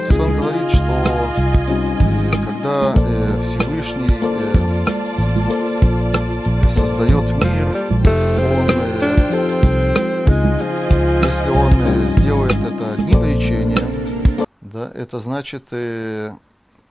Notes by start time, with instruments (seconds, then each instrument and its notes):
Already playing: reed electric piano F3 D#4 G4 A4, alto saxophone C5
0.09 fingered electric bass C#2, reed electric piano C#3 C4 D#4 F4 G#4, string section F4 D#5 G#5, alto saxophone G#4, kick, closed hi-hat
0.27 cross-stick, closed hi-hat, high conga
0.42 alto saxophone F4, closed hi-hat, muted conga
0.59 closed hi-hat
0.74 fingered electric bass C#2, kick, closed hi-hat, muted conga
0.91 closed hi-hat
1.05 cross-stick, closed hi-hat, high conga
1.22 closed hi-hat
1.36 fingered electric bass C2, closed hi-hat
1.54 kick, closed hi-hat
1.68 reed electric piano G3 C4 C#4 D#4 F4, closed hi-hat
1.86 closed hi-hat
2.00 fingered electric bass G#1, kick, closed hi-hat, muted conga, low conga
2.18 closed hi-hat
2.32 cross-stick, closed hi-hat, high conga
2.49 closed hi-hat
2.64 closed hi-hat
2.81 cross-stick, closed hi-hat, high conga
2.94 fingered electric bass A#1, reed electric piano A#3 A4 C5 D5, string section F4 D5 A5, kick, closed hi-hat, muted conga
3.13 closed hi-hat
3.28 closed hi-hat, muted conga
3.45 closed hi-hat
3.59 cross-stick, closed hi-hat, high conga
3.77 closed hi-hat
3.90 closed hi-hat
4.08 kick, closed hi-hat
4.22 reed electric piano A#3 A4 C5 D5, closed hi-hat, muted conga
4.40 closed hi-hat
4.54 fingered electric bass F2, kick, closed hi-hat, muted conga
4.72 closed hi-hat
4.86 cross-stick, closed hi-hat, high conga
5.03 closed hi-hat
5.18 fingered electric bass A1, closed hi-hat
5.35 closed hi-hat, high conga
5.49 reed electric piano A#3 A4 C5 D5, closed hi-hat, muted conga
5.67 closed hi-hat
5.82 fingered electric bass A#1, kick, closed hi-hat, muted conga
6.00 closed hi-hat
6.14 cross-stick, closed hi-hat, high conga
6.31 closed hi-hat
6.45 fingered electric bass A#1, closed hi-hat
6.62 kick, closed hi-hat
6.76 reed electric piano A#3 A4 C5 D5, kick, closed hi-hat
6.95 closed hi-hat
7.09 fingered electric bass A1, kick, closed hi-hat, muted conga, low conga
7.26 closed hi-hat
7.41 fingered electric bass F1, alto saxophone F3, cross-stick, closed hi-hat, high conga
7.57 closed hi-hat
7.73 alto saxophone G3, closed hi-hat
7.90 fingered electric bass A#1, closed hi-hat, high conga
8.03 fingered electric bass F1, reed electric piano F3 D#4 G4 A4, string section F4 C5 G5, kick, crash, muted conga
8.07 alto saxophone A3
8.22 closed hi-hat
8.37 alto saxophone C4, closed hi-hat, muted conga
8.54 closed hi-hat
8.68 alto saxophone C4, cross-stick, closed hi-hat, high conga
8.86 closed hi-hat
9.00 alto saxophone D4, closed hi-hat
9.17 kick, closed hi-hat
9.30 reed electric piano F3 D#4 G4 A4, alto saxophone C4, closed hi-hat
9.49 closed hi-hat
9.63 fingered electric bass C2, kick, closed hi-hat, muted conga
9.81 closed hi-hat
9.95 cross-stick, closed hi-hat, high conga
10.11 closed hi-hat
10.26 fingered electric bass C#2, reed electric piano C#3 C4 D#4 F4 G#4, alto saxophone G#3, string section F4 D#5 G#5, kick, open hi-hat
10.44 closed hi-hat, high conga
10.59 alto saxophone F3, closed hi-hat, muted conga
10.76 closed hi-hat
10.91 fingered electric bass C#2, kick, closed hi-hat, muted conga
11.09 closed hi-hat
11.22 cross-stick, closed hi-hat, high conga
11.40 closed hi-hat
11.53 fingered electric bass C2, closed hi-hat
11.71 kick, closed hi-hat
11.85 reed electric piano G3 C4 C#4 D#4 F4, closed hi-hat
12.03 closed hi-hat
12.17 fingered electric bass G#1, kick, closed hi-hat, muted conga, low conga
12.35 closed hi-hat
12.49 cross-stick, closed hi-hat, high conga
12.65 closed hi-hat
12.80 open hi-hat
12.98 cross-stick, closed hi-hat, high conga
13.11 fingered electric bass A#1, string machine C3 A#3 D4 A4, reed electric piano A#3 A4 C5 D5, kick, closed hi-hat, muted conga
13.30 closed hi-hat
13.45 closed hi-hat, muted conga
13.62 closed hi-hat
13.76 cross-stick, closed hi-hat, high conga
13.93 closed hi-hat
14.07 closed hi-hat
14.25 kick, closed hi-hat
14.38 reed electric piano A#3 A4 C5 D5, string section F4 D5 A5, closed hi-hat, muted conga